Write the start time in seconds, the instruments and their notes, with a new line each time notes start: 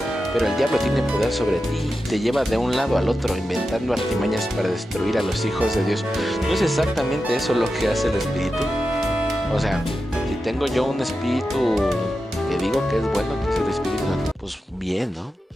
Already playing: upright bass F#2, trumpet section E4 A#4 C#5 G5
0.00 hollow-body jazz guitar A#2 G3 C#4 E4, saxophone section C#4 G4 A#4 D#5
0.25 ride
0.39 upright bass E2, hollow-body jazz guitar E3 B3 D4 G#4, trumpet section D4 E4 B4 G#5, kick, ride
0.45 saxophone section B3 E4 G#4 D5
0.66 snare, ride
0.71 saxophone section B3 E4 G#4 C#5
0.80 upright bass C#2, hollow-body jazz guitar E3 B3 D4 G#4, grand piano F#3 G#3 B3 D4 E4, kick, hi-hat pedal, ride
1.07 trumpet section E4 B4 D5 B5, ride
1.14 saxophone section G#3 D4 E4 B4
1.22 upright bass B1, hollow-body jazz guitar E3 B3 D4 G#4, kick, ride
1.63 upright bass A1, hollow-body jazz guitar E3 B3 D4 G#4, kick, hi-hat pedal, ride
1.78 snare
1.91 snare, ride
2.04 upright bass G#1, hollow-body jazz guitar G#2 F#3 B3 D#4, kick, ride
2.32 snare
2.45 upright bass B1, hollow-body jazz guitar G#2 F#3 B3 D#4, kick, hi-hat pedal, ride
2.73 trumpet section F4 B4 C#5 A5, muted upright bass stroke, ride
2.87 upright bass C#2, hollow-body jazz guitar C#3 B3 F4 A4, grand piano F3 B3 C#4 E4 A4, kick
3.27 upright bass E2, hollow-body jazz guitar C#3 B3 F4 A4, kick, hi-hat pedal, ride
3.55 grand piano F#3 A3 C#4 E4 F#4, trumpet section F#4 C#5 E5 A5, snare, ride
3.68 upright bass F#2, hollow-body jazz guitar F#2 E3 A3 C#4, kick, ride
3.97 saxophone section A3 E4 F#4 B4, snare, ride
4.10 hollow-body jazz guitar F#2 E3 A3 C#4, upright bass G#2, grand piano F#3 A3 C#4 E4 G#4, hi-hat pedal
4.37 saxophone section E3 A3 C#4 F#4, trumpet section F#4 C#5 E5 A5, ride
4.50 hollow-body jazz guitar F#2 E3 A3, upright bass A2, kick, ride
4.55 hollow-body jazz guitar C#4
4.91 upright bass F#2, hollow-body jazz guitar F#2 E3 A3, kick, hi-hat pedal, ride
4.95 saxophone section F#3 C#4 E4 G#4, hollow-body jazz guitar C#4
5.18 snare
5.31 hollow-body jazz guitar F#2 E3 A3 C#4, upright bass A2, kick, snare, ride
5.36 saxophone section F#3 C#4 E4 A4
5.59 trumpet section F#4 C#5 E5 A5, kick
5.73 hollow-body jazz guitar F#2 E3 A3 C#4, upright bass G#2, kick, hi-hat pedal, ride
6.03 saxophone section A3 E4 F#4 C#5
6.14 hollow-body jazz guitar F#2 E3 A3 C#4, upright bass F#2, grand piano F#3 A3 C#4 E4 G#4, saxophone section G#3 C#4 E4 B4, kick, ride
6.42 saxophone section F#3 C#4 E4 A4, kick, crash
6.56 upright bass C#2, hollow-body jazz guitar F#2 E3 A3 C#4, hi-hat pedal
6.83 saxophone section A3 E4 F#4 C#5, kick, ride
6.97 upright bass B1, hollow-body jazz guitar B2 F#3 A3 D#4, saxophone section A3 D#4 F#4 B4, ride
7.24 saxophone section A3 D#4 F#4 C#5, trumpet section F#4 B4 D#5 A5, muted upright bass stroke
7.38 upright bass A1, hollow-body jazz guitar B2 F#3 A3 D#4, saxophone section B4, kick, hi-hat pedal, ride
7.42 saxophone section A3 D#4 F#4
7.66 saxophone section F#3 B3 D#4 A4, ride
7.79 upright bass G#1, hollow-body jazz guitar B2 F#3 A3 D#4, grand piano F#3 B3 C#4 D#4 A4, saxophone section D#4 F#4, kick, snare, ride
7.84 saxophone section A3 C#5
8.07 kick
8.11 saxophone section A3 D#4 F#4 B4
8.21 upright bass F#1, hollow-body jazz guitar B2 F#3 A3 D#4, kick, hi-hat pedal, ride
8.25 saxophone section A3 D#4 F#4 C#5
8.53 saxophone section B3 F#4 A4 D#5
8.61 upright bass E1, hollow-body jazz guitar E3 B3 D4 G#4, saxophone section G#4, kick, ride
8.66 saxophone section D4 B4 E5
9.03 upright bass G#1, hollow-body jazz guitar E3 B3 D4 G#4, kick, hi-hat pedal, ride
9.30 ride
9.44 upright bass F#1, hollow-body jazz guitar E3 B3 D4 G#4, mid tom
9.58 high tom
9.71 trumpet section E4 B4 D5 G#5, high tom
9.85 upright bass G#1, hollow-body jazz guitar E3 B3 D4 G#4, snare, hi-hat pedal
10.12 grand piano F#3 B3 D4 E4 G#4, trumpet section E4 B4 D5 G#5, kick, crash
10.26 upright bass E2, saxophone section D3 G#3 B3 E4, hollow-body jazz guitar E3 B3 D4, kick
10.30 hollow-body jazz guitar G#4
10.54 muted trumpet B3, kick
10.67 upright bass D2, hollow-body jazz guitar E3 B3 D4 G#4, grand piano F#3 B3 D4 E4 G#4, kick, hi-hat pedal, ride
10.72 muted trumpet C#4
10.98 muted trumpet D#4
11.08 upright bass F#2, hollow-body jazz guitar E3 B3 D4 G#4, kick, ride
11.14 muted trumpet E4
11.39 muted trumpet G#4
11.50 upright bass G#2, hollow-body jazz guitar E3 B3 D4 G#4, muted trumpet B4, kick, hi-hat pedal, ride
11.77 muted trumpet D5, kick, ride
11.91 upright bass A2, hollow-body jazz guitar A2 G3 C#4 E4, saxophone section C#3 G3 A3, muted trumpet C#5, kick, ride
12.20 muted trumpet E4
12.32 upright bass E2, hollow-body jazz guitar A2 G3 C#4 E4, muted trumpet G4, kick, hi-hat pedal, ride
12.46 upright bass C#2
12.59 upright bass A1, muted trumpet B4, ride
12.73 upright bass C#2, hollow-body jazz guitar A2 G3 C#4 E4, muted trumpet C#5, kick, ride
13.02 muted trumpet A4
13.15 upright bass A1, hollow-body jazz guitar A2 G3 C#4 E4, kick, hi-hat pedal, ride
13.19 muted trumpet G4
13.42 muted trumpet A4, kick
13.56 upright bass E1, hollow-body jazz guitar E3 B3 D4 G#4, saxophone section G#3 B3 D4, muted trumpet G#4, kick, ride
13.84 muted trumpet F#4, snare, ride
13.98 upright bass F#1, hollow-body jazz guitar E3 B3 D4 G#4, grand piano G#3 B3 D4 E4 F#4, kick, hi-hat pedal, ride
14.02 muted trumpet E4
14.25 muted trumpet D#4, kick, ride